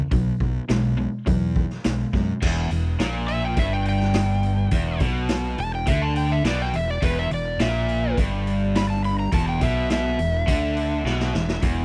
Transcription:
0.11 B1 B2 F#3, kick, open hi-hat
0.40 B1, kick
0.69 B1 B2 G#3, snare, open hi-hat
0.97 B2 G#3
1.26 E2 B2 F#3, kick, open hi-hat
1.56 kick
1.70 snare
1.84 B1 B2 G#3, snare, open hi-hat
2.13 F#2 B2 G#3, kick, snare
2.42 E1 E2, kick, crash
2.71 E1 E2, open hi-hat
3.00 A#1 A#2, snare, open hi-hat
3.28 E5, open hi-hat
3.45 G5
3.57 G1 G2 E5, kick, open hi-hat
3.73 G5
3.86 G5, open hi-hat
4.00 snare
4.14 snare, open hi-hat
4.43 open hi-hat
4.71 E1 E2, kick, open hi-hat
5.00 B1 B2, kick, open hi-hat
5.29 snare, open hi-hat
5.58 E1 E2 A5, open hi-hat
5.75 G5
5.87 D2 D3 E5, kick, open hi-hat
6.02 A5
6.16 G5, open hi-hat
6.32 E5
6.44 B1 B2 D5, snare, open hi-hat
6.62 G5
6.73 E1 E2 E5, open hi-hat
6.90 D5
7.02 E1 E2 B4, kick, open hi-hat
7.19 E5
7.31 E1 E2 D5, open hi-hat
7.60 A#1 A#2 E5, snare, open hi-hat
7.89 open hi-hat
8.17 G1 G2, kick, open hi-hat
8.47 open hi-hat
8.75 B5, snare, open hi-hat
8.90 A5
9.04 B5, open hi-hat
9.19 A#5
9.32 E1 E2 A5, kick, open hi-hat
9.49 G5
9.61 B1 B2 E5, kick, open hi-hat
9.90 E5, snare, open hi-hat
10.18 E1 E2, open hi-hat
10.47 D2 D3, kick, open hi-hat
10.77 open hi-hat
11.04 B1 B2, snare
11.20 snare
11.34 E1 E2, snare
11.49 snare
11.62 E1 E2, kick, open hi-hat

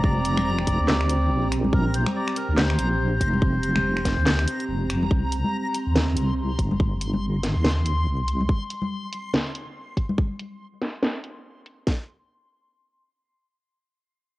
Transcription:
Already playing: F1 C4 G4 A#5
0.04 D5, kick
0.25 closed hi-hat
0.37 finger snap, high conga
0.59 finger snap
0.67 kick, closed hi-hat
0.80 D2
0.88 snare, clap, low conga
1.01 finger snap
1.09 closed hi-hat
1.31 A#1
1.52 finger snap, closed hi-hat
1.64 high conga
1.73 A#1 A#4, kick
1.94 C5, closed hi-hat
2.06 finger snap, high conga
2.15 D5
2.28 finger snap
2.36 A#4, closed hi-hat
2.49 D2
2.57 C5, snare, clap, low conga
2.70 finger snap
2.79 A#1, closed hi-hat
3.21 F1, kick, closed hi-hat
3.33 high conga
3.42 kick
3.63 closed hi-hat
3.76 finger snap, high conga, low conga
3.97 finger snap
4.05 kick, snare, closed hi-hat
4.18 D2
4.27 snare, clap, low conga
4.39 finger snap
4.48 closed hi-hat
4.60 closed hi-hat
4.69 F1
4.90 F1, finger snap, closed hi-hat
5.03 high conga
5.11 C2 C4 G4 C6, kick
5.32 closed hi-hat
5.44 high conga
5.75 closed hi-hat
5.87 D#2
5.96 snare, low conga
6.17 C2, closed hi-hat
6.59 G1, kick, closed hi-hat
6.71 high conga
6.80 kick
7.01 closed hi-hat
7.13 high conga
7.43 snare, closed hi-hat
7.56 D#2
7.65 snare, low conga
7.86 closed hi-hat
8.07 C2
8.28 closed hi-hat
8.41 high conga
8.49 kick
8.70 closed hi-hat
8.82 high conga
9.12 closed hi-hat
9.33 snare, low conga
9.55 closed hi-hat
9.97 kick, closed hi-hat
10.09 high conga
10.18 kick
10.39 closed hi-hat
10.82 snare, closed hi-hat
11.03 snare
11.24 closed hi-hat
11.66 closed hi-hat
11.87 kick, snare

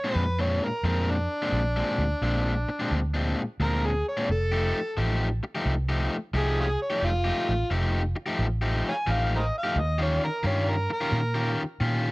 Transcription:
Already playing: C#5
0.04 A#2 G#3 C4 D4
0.15 F2 B4
0.39 A#2 G#3 C4 D4 C#5
0.64 A#4
0.83 F2 A#2 G#3 C4 D4
0.88 A#4
1.12 D4
1.42 A#2 G#3 C4 D4
1.52 A#1
1.76 A#2 G#3 C4 D4
1.98 D2
2.21 A#1 A#2 G#3 C4 D4
2.69 muted overdriven electric guitar stroke
2.80 A#2 G#3 C4 D4
2.91 D2
3.14 A#2 G#3 C4 D4
3.60 D2 A#2 G#3 C4 D4 A#4
3.86 G#4
4.08 C#5
4.17 A#2 G#3 C4 D4
4.29 F1 A4
4.52 F3 A3 D#4 G4
4.97 A1 F3 A3 D#4 G4
5.43 muted overdriven electric guitar stroke
5.55 F3 A3 D#4 G4
5.65 C2
5.89 F3 A3 D#4 G4
6.33 C2 F3 A3 D#4 G4 G#4
6.60 C#4 F4 G#4
6.82 C#5
6.90 F3 A3 D#4 G4
7.02 F1 F4
7.25 F3 A3 D#4 G4
7.49 A1
7.70 F1 F3 A3 D#4 G4
8.16 muted overdriven electric guitar stroke
8.26 F3 A3 D#4 G4
8.39 A1
8.62 F3 A3 D#4 G4
8.89 C#5 F5 G#5
9.07 A1 F3 A3 D#4 G4
9.12 F5
9.36 A#4 C5 D#5
9.58 F5
9.64 F3 A3 D#4 G4
9.76 D#2
9.80 D#5
9.98 D#3 C#4 F4 G4
10.03 C#5
10.24 A#4
10.43 G2 D#3 C#4 F4 G4 C#5
10.70 A#4
10.90 A#4, muted overdriven electric guitar stroke
11.01 D#3 C#4 F4 G4
11.12 A#2
11.35 D#3 C#4 F4 G4
11.80 A#2 D#3 C#4 F4 G4

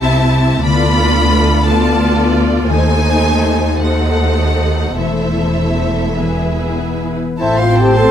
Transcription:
Already playing: C2 C3 A3 C4 E4 C5 E5 A5
0.31 E4
0.64 D2 D3 B3 F4 A4 D5 B5
0.98 D4
1.33 A3
1.66 B3 F4 A4 D5 A5
2.00 B4
2.35 F4
2.67 D#2 D#3 A3 D#4 A4 C5 G#5
3.04 D#4
3.41 A3
3.78 A3 D#4 F#4 A4 C5 F#5
4.19 C5
4.58 F#4
4.96 E1 E2 E3 A3 E4 A4 C5 E5
5.39 A3
5.81 A4 C5
6.19 E3 B3 G#4 B4
6.23 E4
6.62 B3
7.02 G#4 B4
7.38 A1 A2 C4 E4 A4 C5 E5 A5
7.58 F4 C5 F5 C6
7.75 C4 G4 A4 G5 A5
7.81 G5
7.95 A4 C5 A5 C6

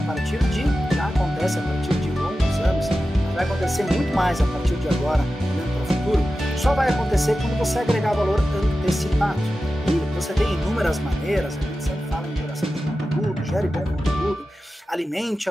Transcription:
Already playing: D3 F#3 A3 D4 F#4 A4 D5 F#5 D6
0.16 D2 A3 D4 F#4 A5
0.41 D2 D3 F#3 A3 D4 F#4 A4 C5 G5, kick, open hi-hat
0.66 D2 A3 D4 F#4 F#5, kick
0.89 D2 D3 F#3 A3 D4 F#4 A4 D5 A5, snare, open hi-hat
0.95 F#4
1.15 D3 A3 D4 F#4 F#5, kick
1.40 A2 D3 F#3 A3 D4 F#4 A4 D5 F#5, open hi-hat
1.65 D2 A3 D4 F#4
1.90 F#1 D3 F#3 A3 D4 F#4 A4 D5, snare, open hi-hat
2.16 A3 D4 F#4 D5
2.39 G1 G2 D3 E3 G3 B3 D4 E4 G4 B4 D5 E5 G5 E6, kick, crash
2.65 G1 E3 G3 B3 D4 G4, kick
2.88 E1 G2 D3 E3 G3 B3 D4 E4 G4 B4 D5, snare, open hi-hat
3.14 G2 E3 G3 B3 D4 G4, kick
3.39 E1 G2 D3 E3 G3 B3 D4 E4 G4 B4 D5 G5, open hi-hat
3.62 G3 B3 G4 F#5
3.67 E3 D4
3.87 D2 G2 D3 E3 G3 E4 G4 B4 D5 E5, snare, open hi-hat
3.92 B3
4.13 A1 G3 B3 D4 G4 D5
4.18 E3
4.39 B1 B2 F#3 B3 D4 F#4 B4 D5 F#5 D6, kick, open hi-hat
4.65 B1 B3 D4 F#4, kick
4.89 B1 B2 F#3 B3 D4 F#4 B4 D5, snare, open hi-hat
5.14 B2 D4 F#4, kick
5.18 B3
5.39 F#2 B2 F#3 B3 D4 F#4 B4 D5, open hi-hat
5.65 B1 B3 D4 F#4
5.89 B1 B2 F#3 B3 D4 F#4 B4 D5 F#5, snare, open hi-hat
6.14 D2 A3 D4 F#4 A4 D5 F#5, kick
6.18 D3 F#3
6.39 D2 D3 F#3 A3 D4 F#4 A5, crash
6.64 D2 A3 D4 F#4 F#5, kick
6.88 C2 D3 F#3 A3 D4 F#4 A4 D5 F#5, snare, open hi-hat
7.13 D3 A3 D4 F#4 F#5, kick
7.38 C2 D3 F#3 A3 D4 F#4 A4 D5 E5, open hi-hat
7.62 A3 D4 F#4
7.87 A2 D3 A3 D4 F#4 A4 D5, snare, open hi-hat
8.13 D2 A3 D4 F#4 D5 A5
8.37 D2 D3 F#3 A3 D4 F#4 A4 D5, kick, open hi-hat
8.62 D2 A3 D4 F#4, kick
8.87 D2 D3 F#3 A3 D4 F#4 A4 D5, snare, open hi-hat
9.12 D3 A3 D4 F#4, kick
9.36 A2 D3 F#3 A3 D4 F#4 A4 B4, open hi-hat
9.40 F#4
9.62 D2 A3 D4 F#4
9.86 D2 D3 A3 D4 F#4 A4 D5, snare, open hi-hat
10.13 A3 D4 F#4
10.36 D2 D3 D4 F#4 A4 D5 F#5, kick, crash
10.40 A3 D4 F#4
10.46 F#4
10.62 kick, crash
10.75 crash
10.87 kick, crash
11.00 crash
11.12 kick, crash
11.25 crash
11.37 kick, crash
11.50 crash
11.61 kick, crash
11.74 crash
11.86 kick, crash
11.99 crash
12.11 kick, crash
12.24 crash
12.36 kick, crash
12.48 crash
12.63 snare
12.75 snare
12.87 high tom
13.00 high tom
13.11 high tom
13.24 mid tom
13.36 mid tom
13.48 mid tom
13.61 mid tom
13.74 mid tom
13.86 floor tom
13.98 floor tom
14.04 D2 D3 A3 F#4 A4 D5, kick, snare, crash
14.08 D4 F#4 A4 D5 F#5
14.14 F#4

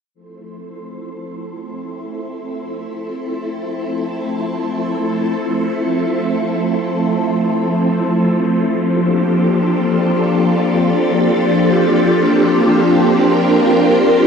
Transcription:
0.14 F3 A3 C4 E4 A4 C5
8.79 A#3 D4 G4 A4
13.12 A#4

